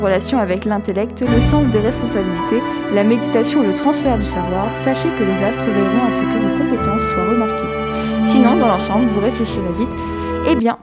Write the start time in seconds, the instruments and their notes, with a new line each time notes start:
Already playing: cello section E2, synth drone E2, viola section G#3 B3, violin section E5
1.26 synth drone B1, double bass section B1, cello section B2, viola section D4, violin section D5 F#5 F#6, impact
1.80 clarinet E4, violin section B6
2.38 grand piano B5
2.93 clarinet D4
4.03 synth drone C2, double bass section C2, cello section C3, viola section C4, clarinet G4, violin section E5
4.32 grand piano A5
5.67 clarinet F#4
6.22 clarinet E4
6.77 double bass section D2, cello section D2, synth drone D2, viola section A3, clarinet A4, violin section D5 G5
8.39 clarinet G4
8.93 clarinet F#4
9.48 double bass section E1, cello section E2, synth drone E2, viola section G#3, clarinet E4, violin section B4 E5